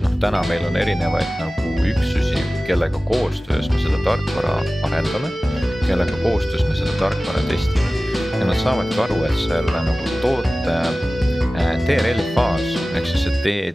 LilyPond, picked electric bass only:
\new Staff \with { instrumentName = "Picked electric bass" } { \clef bass \time 5/4 \key e \dorian \tempo 4 = 156 g,,4. g,,2 r8 b,,8 g,,8 | g,,8 g,,4. g,,2 d,8 g,,8 | g,,4. g,,2 r8 d,8 b,,8 | e,,8 e,,4. g,,2 d,8 g,,8 |
a,,4. a,8 a,4. a,,8 a,,4 | b,,8 b,,4. b,4. b,,8 cis,8 b,,8 | e,4. e8 e4. e,8 cis,4 | }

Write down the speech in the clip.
noh, täna meil on erinevaid nagu üksusi, kellega koostöös me seda tarkvara arendame. kellega koostöös me seda tarkvara testime ja nad saavadki aru, et selle nagu toote TRL-i faas ehk siis see